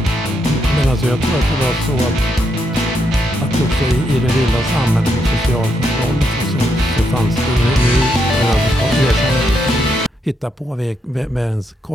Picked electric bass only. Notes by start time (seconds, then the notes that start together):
0.06 A1
0.25 G2
0.43 A1
0.64 E2
0.84 A1
1.01 A1
1.20 E1
1.41 G1
1.60 A1
1.79 A1
1.97 E1
2.19 A1
2.38 A2
2.74 A1
2.95 A1
3.14 A1
3.32 G2
3.52 A1
3.72 E2
3.90 A1
4.09 A1
4.26 G1
4.49 D2
4.66 A1
4.85 A1
5.06 E1
5.25 A1
5.45 A2
5.83 A1
6.03 A1
6.21 A1
6.42 G2
6.60 A1
6.80 E2
6.98 A1
7.17 A1
7.38 E1
7.57 G1
7.76 A1
8.14 F#1
8.53 G1
8.72 G1
8.90 B1
9.11 A1
9.29 A1
9.66 D2